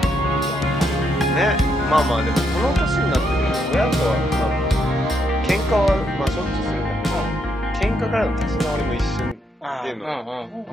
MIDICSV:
0, 0, Header, 1, 7, 480
1, 0, Start_track
1, 0, Key_signature, -4, "major"
1, 0, Tempo, 779221
1, 19, Time_signature, 4, 2, 24, 8
1, 5738, End_track
2, 0, Start_track
2, 0, Title_t, "Analog synth pad"
2, 0, Program_c, 0, 89
2, 18, Note_on_c, 0, 84, 92
2, 19, Note_on_c, 0, 68, 84
2, 19, Note_on_c, 0, 77, 73
2, 1920, Note_off_c, 0, 68, 0
2, 1920, Note_off_c, 0, 77, 0
2, 1935, Note_on_c, 0, 79, 76
2, 1937, Note_on_c, 0, 70, 83
2, 1937, Note_on_c, 0, 75, 70
2, 3834, Note_off_c, 0, 84, 0
2, 3838, Note_off_c, 0, 79, 0
2, 3839, Note_off_c, 0, 70, 0
2, 3839, Note_off_c, 0, 75, 0
2, 3859, Note_on_c, 0, 84, 89
2, 3860, Note_on_c, 0, 70, 70
2, 3860, Note_on_c, 0, 77, 70
2, 3860, Note_on_c, 0, 80, 70
2, 5738, Note_off_c, 0, 70, 0
2, 5738, Note_off_c, 0, 77, 0
2, 5738, Note_off_c, 0, 80, 0
2, 5738, Note_off_c, 0, 84, 0
2, 5738, End_track
3, 0, Start_track
3, 0, Title_t, "Pedal steel guitar"
3, 0, Program_c, 1, 26
3, 25, Note_on_c, 1, 73, 115
3, 477, Note_off_c, 1, 73, 0
3, 745, Note_on_c, 1, 80, 106
3, 1713, Note_off_c, 1, 80, 0
3, 1715, Note_on_c, 1, 77, 80
3, 1953, Note_on_c, 1, 75, 94
3, 1954, Note_off_c, 1, 77, 0
3, 3007, Note_off_c, 1, 75, 0
3, 3007, Note_on_c, 1, 73, 94
3, 3602, Note_off_c, 1, 73, 0
3, 5738, End_track
4, 0, Start_track
4, 0, Title_t, "Clean electric guitar"
4, 0, Program_c, 2, 27
4, 0, Note_on_c, 2, 42, 82
4, 0, Note_on_c, 2, 54, 67
4, 0, Note_on_c, 2, 58, 58
4, 0, Note_on_c, 2, 61, 57
4, 0, Note_on_c, 2, 66, 67
4, 27, Note_on_c, 2, 49, 80
4, 69, Note_off_c, 2, 58, 0
4, 70, Note_off_c, 2, 54, 0
4, 71, Note_off_c, 2, 42, 0
4, 72, Note_off_c, 2, 66, 0
4, 148, Note_on_c, 2, 56, 60
4, 387, Note_on_c, 2, 65, 72
4, 508, Note_on_c, 2, 53, 70
4, 625, Note_off_c, 2, 61, 0
4, 627, Note_on_c, 2, 60, 58
4, 739, Note_off_c, 2, 65, 0
4, 747, Note_on_c, 2, 65, 61
4, 864, Note_off_c, 2, 60, 0
4, 866, Note_on_c, 2, 60, 59
4, 975, Note_off_c, 2, 49, 0
4, 983, Note_on_c, 2, 49, 84
4, 1096, Note_off_c, 2, 56, 0
4, 1103, Note_on_c, 2, 56, 59
4, 1223, Note_off_c, 2, 60, 0
4, 1226, Note_on_c, 2, 60, 55
4, 1336, Note_off_c, 2, 65, 0
4, 1343, Note_on_c, 2, 65, 62
4, 1453, Note_off_c, 2, 53, 0
4, 1460, Note_on_c, 2, 53, 71
4, 1583, Note_off_c, 2, 60, 0
4, 1586, Note_on_c, 2, 60, 60
4, 1694, Note_off_c, 2, 65, 0
4, 1702, Note_on_c, 2, 65, 67
4, 1822, Note_off_c, 2, 60, 0
4, 1824, Note_on_c, 2, 60, 57
4, 1938, Note_off_c, 2, 49, 0
4, 1940, Note_on_c, 2, 48, 83
4, 1988, Note_off_c, 2, 53, 0
4, 1988, Note_off_c, 2, 65, 0
4, 1989, Note_off_c, 2, 56, 0
4, 2061, Note_on_c, 2, 58, 55
4, 2080, Note_off_c, 2, 60, 0
4, 2182, Note_on_c, 2, 60, 61
4, 2307, Note_on_c, 2, 67, 73
4, 2421, Note_on_c, 2, 51, 70
4, 2542, Note_off_c, 2, 60, 0
4, 2545, Note_on_c, 2, 60, 57
4, 2653, Note_off_c, 2, 67, 0
4, 2660, Note_on_c, 2, 67, 65
4, 2776, Note_off_c, 2, 60, 0
4, 2779, Note_on_c, 2, 60, 59
4, 2892, Note_off_c, 2, 48, 0
4, 2899, Note_on_c, 2, 48, 81
4, 3017, Note_off_c, 2, 58, 0
4, 3019, Note_on_c, 2, 58, 58
4, 3138, Note_off_c, 2, 60, 0
4, 3141, Note_on_c, 2, 60, 58
4, 3252, Note_off_c, 2, 67, 0
4, 3260, Note_on_c, 2, 67, 65
4, 3381, Note_off_c, 2, 51, 0
4, 3384, Note_on_c, 2, 51, 67
4, 3500, Note_off_c, 2, 60, 0
4, 3502, Note_on_c, 2, 60, 57
4, 3613, Note_off_c, 2, 67, 0
4, 3621, Note_on_c, 2, 67, 60
4, 3739, Note_off_c, 2, 60, 0
4, 3741, Note_on_c, 2, 60, 61
4, 3860, Note_on_c, 2, 44, 66
4, 3861, Note_off_c, 2, 67, 0
4, 3863, Note_on_c, 2, 65, 61
4, 3907, Note_off_c, 2, 48, 0
4, 3975, Note_off_c, 2, 60, 0
4, 3978, Note_on_c, 2, 60, 53
4, 3996, Note_off_c, 2, 58, 0
4, 4100, Note_on_c, 2, 58, 55
4, 4213, Note_off_c, 2, 60, 0
4, 4221, Note_on_c, 2, 60, 53
4, 4336, Note_off_c, 2, 65, 0
4, 4338, Note_on_c, 2, 65, 58
4, 4357, Note_off_c, 2, 51, 0
4, 4454, Note_off_c, 2, 60, 0
4, 4461, Note_on_c, 2, 60, 48
4, 4579, Note_off_c, 2, 58, 0
4, 4581, Note_on_c, 2, 58, 47
4, 4691, Note_off_c, 2, 60, 0
4, 4698, Note_on_c, 2, 60, 50
4, 4812, Note_off_c, 2, 44, 0
4, 4819, Note_on_c, 2, 44, 65
4, 4821, Note_off_c, 2, 65, 0
4, 4823, Note_on_c, 2, 65, 52
4, 4930, Note_off_c, 2, 60, 0
4, 4937, Note_on_c, 2, 60, 48
4, 5058, Note_off_c, 2, 58, 0
4, 5060, Note_on_c, 2, 58, 49
4, 5174, Note_off_c, 2, 60, 0
4, 5181, Note_on_c, 2, 60, 51
4, 5297, Note_off_c, 2, 65, 0
4, 5300, Note_on_c, 2, 65, 58
4, 5412, Note_off_c, 2, 60, 0
4, 5419, Note_on_c, 2, 60, 50
4, 5539, Note_off_c, 2, 58, 0
4, 5542, Note_on_c, 2, 58, 46
4, 5653, Note_off_c, 2, 60, 0
4, 5661, Note_on_c, 2, 60, 49
4, 5738, Note_off_c, 2, 44, 0
4, 5738, Note_off_c, 2, 58, 0
4, 5738, Note_off_c, 2, 60, 0
4, 5738, Note_off_c, 2, 65, 0
4, 5738, End_track
5, 0, Start_track
5, 0, Title_t, "Overdriven electric guitar"
5, 0, Program_c, 3, 29
5, 0, Note_on_c, 3, 61, 81
5, 9, Note_on_c, 3, 49, 78
5, 15, Note_on_c, 3, 53, 89
5, 22, Note_on_c, 3, 56, 85
5, 31, Note_on_c, 3, 65, 85
5, 243, Note_off_c, 3, 65, 0
5, 250, Note_on_c, 3, 65, 52
5, 254, Note_off_c, 3, 49, 0
5, 257, Note_off_c, 3, 53, 0
5, 261, Note_off_c, 3, 56, 0
5, 283, Note_on_c, 3, 56, 43
5, 971, Note_on_c, 3, 53, 66
5, 975, Note_off_c, 3, 65, 0
5, 977, Note_off_c, 3, 56, 0
5, 985, Note_on_c, 3, 56, 62
5, 992, Note_off_c, 3, 61, 0
5, 994, Note_on_c, 3, 60, 66
5, 1001, Note_on_c, 3, 65, 72
5, 1448, Note_off_c, 3, 53, 0
5, 1456, Note_off_c, 3, 56, 0
5, 1456, Note_on_c, 3, 53, 72
5, 1464, Note_on_c, 3, 56, 67
5, 1470, Note_off_c, 3, 65, 0
5, 1471, Note_off_c, 3, 60, 0
5, 1474, Note_on_c, 3, 60, 74
5, 1484, Note_on_c, 3, 65, 75
5, 1932, Note_on_c, 3, 48, 79
5, 1937, Note_off_c, 3, 53, 0
5, 1942, Note_off_c, 3, 56, 0
5, 1945, Note_on_c, 3, 51, 79
5, 1952, Note_off_c, 3, 65, 0
5, 1957, Note_on_c, 3, 58, 78
5, 1963, Note_off_c, 3, 60, 0
5, 1966, Note_on_c, 3, 63, 93
5, 1977, Note_on_c, 3, 67, 88
5, 2888, Note_off_c, 3, 51, 0
5, 2890, Note_on_c, 3, 51, 73
5, 2895, Note_off_c, 3, 48, 0
5, 2902, Note_off_c, 3, 58, 0
5, 2905, Note_on_c, 3, 58, 72
5, 2910, Note_off_c, 3, 63, 0
5, 2912, Note_on_c, 3, 63, 74
5, 2916, Note_off_c, 3, 67, 0
5, 2923, Note_on_c, 3, 67, 80
5, 3369, Note_off_c, 3, 51, 0
5, 3372, Note_on_c, 3, 51, 66
5, 3380, Note_off_c, 3, 58, 0
5, 3382, Note_on_c, 3, 58, 75
5, 3391, Note_off_c, 3, 67, 0
5, 3393, Note_off_c, 3, 63, 0
5, 3396, Note_on_c, 3, 63, 68
5, 3400, Note_on_c, 3, 67, 75
5, 3870, Note_off_c, 3, 67, 0
5, 4178, Note_off_c, 3, 51, 0
5, 4178, Note_off_c, 3, 58, 0
5, 4178, Note_off_c, 3, 63, 0
5, 5738, End_track
6, 0, Start_track
6, 0, Title_t, "Analog synth bass"
6, 0, Program_c, 4, 38
6, 19, Note_on_c, 4, 37, 116
6, 231, Note_off_c, 4, 37, 0
6, 377, Note_on_c, 4, 37, 91
6, 484, Note_off_c, 4, 37, 0
6, 497, Note_on_c, 4, 37, 101
6, 709, Note_off_c, 4, 37, 0
6, 733, Note_on_c, 4, 37, 100
6, 947, Note_off_c, 4, 37, 0
6, 983, Note_on_c, 4, 37, 108
6, 1192, Note_off_c, 4, 37, 0
6, 1219, Note_on_c, 4, 37, 108
6, 1430, Note_off_c, 4, 37, 0
6, 1461, Note_on_c, 4, 37, 110
6, 1671, Note_off_c, 4, 37, 0
6, 1700, Note_on_c, 4, 37, 107
6, 1911, Note_off_c, 4, 37, 0
6, 1940, Note_on_c, 4, 36, 112
6, 2151, Note_off_c, 4, 36, 0
6, 2300, Note_on_c, 4, 36, 82
6, 2405, Note_off_c, 4, 36, 0
6, 2420, Note_on_c, 4, 36, 94
6, 2631, Note_off_c, 4, 36, 0
6, 2661, Note_on_c, 4, 36, 95
6, 2871, Note_off_c, 4, 36, 0
6, 2900, Note_on_c, 4, 36, 108
6, 3111, Note_off_c, 4, 36, 0
6, 3145, Note_on_c, 4, 36, 91
6, 3354, Note_off_c, 4, 36, 0
6, 3385, Note_on_c, 4, 36, 102
6, 3594, Note_off_c, 4, 36, 0
6, 3621, Note_on_c, 4, 36, 119
6, 3832, Note_off_c, 4, 36, 0
6, 3861, Note_on_c, 4, 32, 97
6, 4071, Note_off_c, 4, 32, 0
6, 4102, Note_on_c, 4, 32, 81
6, 4312, Note_off_c, 4, 32, 0
6, 4346, Note_on_c, 4, 32, 96
6, 4554, Note_off_c, 4, 32, 0
6, 4583, Note_on_c, 4, 32, 79
6, 4793, Note_off_c, 4, 32, 0
6, 4821, Note_on_c, 4, 32, 92
6, 5032, Note_off_c, 4, 32, 0
6, 5060, Note_on_c, 4, 34, 91
6, 5271, Note_off_c, 4, 34, 0
6, 5300, Note_on_c, 4, 32, 91
6, 5511, Note_off_c, 4, 32, 0
6, 5542, Note_on_c, 4, 32, 94
6, 5738, Note_off_c, 4, 32, 0
6, 5738, End_track
7, 0, Start_track
7, 0, Title_t, "Drums"
7, 18, Note_on_c, 9, 43, 115
7, 18, Note_on_c, 9, 54, 65
7, 19, Note_on_c, 9, 36, 114
7, 80, Note_off_c, 9, 43, 0
7, 80, Note_off_c, 9, 54, 0
7, 81, Note_off_c, 9, 36, 0
7, 260, Note_on_c, 9, 54, 70
7, 321, Note_off_c, 9, 54, 0
7, 383, Note_on_c, 9, 43, 73
7, 445, Note_off_c, 9, 43, 0
7, 500, Note_on_c, 9, 38, 112
7, 500, Note_on_c, 9, 54, 81
7, 562, Note_off_c, 9, 38, 0
7, 562, Note_off_c, 9, 54, 0
7, 743, Note_on_c, 9, 43, 67
7, 743, Note_on_c, 9, 54, 68
7, 805, Note_off_c, 9, 43, 0
7, 805, Note_off_c, 9, 54, 0
7, 980, Note_on_c, 9, 43, 65
7, 980, Note_on_c, 9, 54, 69
7, 981, Note_on_c, 9, 36, 96
7, 1041, Note_off_c, 9, 43, 0
7, 1041, Note_off_c, 9, 54, 0
7, 1042, Note_off_c, 9, 36, 0
7, 1219, Note_on_c, 9, 54, 65
7, 1281, Note_off_c, 9, 54, 0
7, 1456, Note_on_c, 9, 38, 121
7, 1456, Note_on_c, 9, 54, 100
7, 1517, Note_off_c, 9, 54, 0
7, 1518, Note_off_c, 9, 38, 0
7, 1699, Note_on_c, 9, 43, 60
7, 1700, Note_on_c, 9, 36, 85
7, 1761, Note_off_c, 9, 36, 0
7, 1761, Note_off_c, 9, 43, 0
7, 1939, Note_on_c, 9, 43, 122
7, 1939, Note_on_c, 9, 54, 65
7, 1941, Note_on_c, 9, 36, 112
7, 2000, Note_off_c, 9, 43, 0
7, 2000, Note_off_c, 9, 54, 0
7, 2002, Note_off_c, 9, 36, 0
7, 2179, Note_on_c, 9, 54, 64
7, 2241, Note_off_c, 9, 54, 0
7, 2300, Note_on_c, 9, 43, 72
7, 2361, Note_off_c, 9, 43, 0
7, 2418, Note_on_c, 9, 38, 117
7, 2418, Note_on_c, 9, 54, 87
7, 2479, Note_off_c, 9, 38, 0
7, 2479, Note_off_c, 9, 54, 0
7, 2661, Note_on_c, 9, 43, 70
7, 2661, Note_on_c, 9, 54, 68
7, 2723, Note_off_c, 9, 43, 0
7, 2723, Note_off_c, 9, 54, 0
7, 2900, Note_on_c, 9, 36, 98
7, 2900, Note_on_c, 9, 43, 61
7, 2900, Note_on_c, 9, 54, 63
7, 2961, Note_off_c, 9, 43, 0
7, 2961, Note_off_c, 9, 54, 0
7, 2962, Note_off_c, 9, 36, 0
7, 3139, Note_on_c, 9, 54, 60
7, 3201, Note_off_c, 9, 54, 0
7, 3382, Note_on_c, 9, 38, 117
7, 3382, Note_on_c, 9, 54, 103
7, 3444, Note_off_c, 9, 38, 0
7, 3444, Note_off_c, 9, 54, 0
7, 3621, Note_on_c, 9, 36, 88
7, 3621, Note_on_c, 9, 43, 62
7, 3682, Note_off_c, 9, 43, 0
7, 3683, Note_off_c, 9, 36, 0
7, 3861, Note_on_c, 9, 36, 96
7, 3861, Note_on_c, 9, 49, 76
7, 3862, Note_on_c, 9, 43, 94
7, 3923, Note_off_c, 9, 36, 0
7, 3923, Note_off_c, 9, 43, 0
7, 3923, Note_off_c, 9, 49, 0
7, 4342, Note_on_c, 9, 38, 94
7, 4403, Note_off_c, 9, 38, 0
7, 4820, Note_on_c, 9, 43, 51
7, 4821, Note_on_c, 9, 36, 78
7, 4881, Note_off_c, 9, 43, 0
7, 4882, Note_off_c, 9, 36, 0
7, 5183, Note_on_c, 9, 43, 53
7, 5244, Note_off_c, 9, 43, 0
7, 5300, Note_on_c, 9, 38, 98
7, 5361, Note_off_c, 9, 38, 0
7, 5420, Note_on_c, 9, 43, 52
7, 5481, Note_off_c, 9, 43, 0
7, 5541, Note_on_c, 9, 36, 75
7, 5602, Note_off_c, 9, 36, 0
7, 5660, Note_on_c, 9, 43, 55
7, 5722, Note_off_c, 9, 43, 0
7, 5738, End_track
0, 0, End_of_file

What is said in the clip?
みたいな感じだった。ね。まあまあでもこの年になってくると、親とは、まあ、喧嘩はまあしょっちゅうするんだけど、うん喧嘩からの立ち直りも一瞬あっていうのうんうんうん。